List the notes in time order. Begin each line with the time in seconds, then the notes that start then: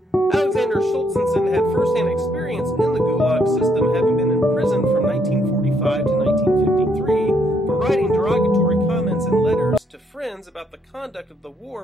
0.14 E2 E3 F#4 G4 F#5
0.34 G4
0.55 A4
0.75 G4
1.16 B4
1.36 G4
1.57 A4
1.77 B2 B3 D#4 B4
2.59 B4
2.79 A4
3.00 B4
3.20 D#5
3.40 C3 G3 D4 E4 G4
3.61 A4
3.81 B4
4.02 A4
4.42 D5
4.63 B4
4.84 C5
5.04 D2 D3 A3 D5 F#5
5.85 D5
6.06 C5
6.26 D5
6.47 F#4
6.67 E2 E3 G3 F#4
6.87 G4
7.08 A4
7.28 G4
7.69 B4
7.89 G4
8.10 A4
8.30 B2 B3 D#4 B4
9.12 B4
9.32 A4
9.53 B4
9.73 D#5